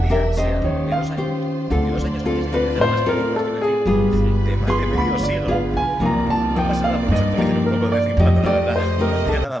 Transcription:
Already playing: E1 E3 D4 G4 E5
0.10 D4 G4 A#4 E5
0.37 C#4 G4 C5 D#5
0.62 D#2 D#3 F4 C5 C#5
0.92 F5
1.17 C#4 G4 C5
1.70 D2 D3 C4 F4 A4 D5
1.97 D2
2.25 C4 F4 A4
2.52 C4 F4 A4 B4
2.78 A1 A2 C5
3.06 C4 F4 A4 A#4
3.36 A4
3.61 G#4
3.85 G1 G3 B3 F4 G#4 B4
4.13 G1
4.67 B3 F4 G#4 C6
4.94 D2 D3
4.98 B5
5.19 G1 C#5
5.23 D5
5.46 G#1 B3 F4 G#4
5.51 F5
5.73 B1 G#5
6.00 C2 C3 F3 A#3 D#4
6.04 A#3 D5 A#5
6.27 C2 A5
6.56 F3 A#3 D#4 G5
6.84 F5
7.08 G2 D#5
7.37 F3 A#3 D#4 G4
7.66 A#4
7.92 D5
8.17 F2 F3 A3 D#4 G4 D#5
8.43 F2 A3 D#4 G4 D5
8.76 C5
8.99 A3 D#4 G4 A#4
9.26 C2 C3 A4

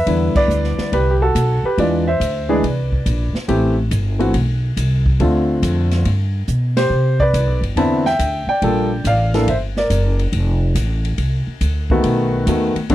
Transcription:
Already playing: B4 E5
0.06 E2 D3 G3 B3 E4, kick, ride
0.35 B4 D5, muted upright bass stroke, kick, crash
0.48 D2, hi-hat pedal
0.64 snare
0.78 muted upright bass stroke, snare
0.92 C2 G4 B4, kick, ride
1.11 G4
1.22 F#4 A4
1.35 B1, kick, hi-hat pedal, ride
1.63 G4 B4, muted upright bass stroke
1.78 E2 E3 G#3 D4 F4 B4 D5, kick, ride
2.08 C5 E5
2.20 D2, kick, hi-hat pedal, ride
2.49 E3 G#3 D4 G#4 B4 D5
2.63 C2, kick, ride
2.92 kick
3.06 A#1, kick, hi-hat pedal, ride
3.33 muted upright bass stroke, snare
3.48 A1 E3 A3 C4 G4, kick, ride
3.91 G1, kick, hi-hat pedal, ride
4.19 E3 A3 C4 F#4, ride
4.34 B1, kick, ride
4.77 C2, kick, hi-hat pedal, ride
5.06 kick
5.20 D2 D3 A3 C4 F4, ride
5.62 F2, kick, hi-hat pedal, ride
5.91 snare, ride
6.05 G2, kick, ride
6.48 B2, hi-hat pedal
6.77 G4 C5, snare, ride
6.90 C3
7.20 B4 D5, kick
7.34 C2, hi-hat pedal, ride
7.47 B1
7.61 G1, ride
7.76 E2 D3 B3 C4 E4 E5 A5, kick, ride
8.06 E5 G5, snare
8.19 D2, kick, hi-hat pedal, ride
8.47 D5 G5, muted upright bass stroke
8.62 A#1 G3 A#3 F4 A4, kick, ride
9.04 A1 D5 F5, kick, hi-hat pedal, ride
9.34 E3 A#3 D4 A4, snare, ride
9.47 G1 C5 E5, kick, ride
9.77 A#4 D5, snare
9.90 F#1, kick, hi-hat pedal, ride
10.19 ride
10.32 F1, kick, ride
10.75 A1, kick, hi-hat pedal, ride
11.05 ride
11.18 C2, kick, ride
11.47 muted upright bass stroke
11.61 D2, kick, hi-hat pedal, ride
11.90 D#3 A3 B3 F#4, kick
12.04 B1, kick, ride
12.47 D#2 D#3 A3 B3 F#4, kick, hi-hat pedal, ride
12.75 muted upright bass stroke, ride
12.89 D2 D3 A3 C4 D4, kick, ride

